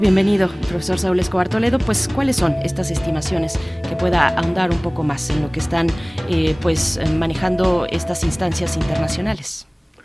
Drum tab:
CC |x---------------|----------------|----------------|----------------|
SD |o---o---o---o---|o---o---o---o---|o---o---o---o---|o---o---o---o---|
T2 |----------o-----|----------o-----|----------o-----|--o----------o--|
FT |o-----o-o--o-oo-|o-----o-o--o-oo-|o-----o-o--o-oo-|o-----o-o-oo-oo-|
BD |o---o---o---o---|o---o---o---o---|o---o---o---o---|o---o---o---o---|